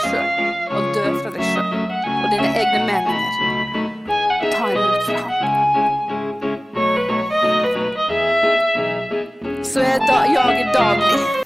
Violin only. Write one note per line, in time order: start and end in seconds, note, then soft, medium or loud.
0.03 0.68 F5 medium
0.69 1.20 C#5 medium
1.39 1.57 E5 medium
1.55 1.72 D#5 medium
1.71 1.91 E5 medium
1.92 2.05 F#5 medium
2.03 2.40 G#5 medium
2.38 2.59 E5 medium
2.60 2.91 F#5 medium
2.95 3.10 G#5 medium
3.08 3.74 B5 medium
4.10 4.32 G#5 medium
4.30 4.41 F#5 medium
4.42 4.60 E5 medium
4.64 4.77 B4 medium
4.76 5.08 D#5 medium
5.09 5.18 E5 medium
5.29 5.45 F#5 medium
5.43 6.09 G#5 medium
6.76 6.98 C#5 medium
6.97 7.10 B4 medium
7.09 7.29 C#5 medium
7.30 7.65 D#5 medium
7.63 7.97 B4 medium
7.97 8.09 D#5 medium
8.11 9.07 E5 loud
10.01 10.16 A5 medium
10.14 10.33 G#5 medium
10.35 10.50 F#5 medium
10.48 10.67 E5 medium
10.68 10.82 D#5 medium
10.81 11.00 F5 loud
11.01 11.16 D#5 medium
11.14 11.35 C#5 medium
11.34 11.43 C5 medium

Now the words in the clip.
sjøl og dø fra deg sjøl og dine egne meninger og ta imot fra Han. Så jeg jager daglig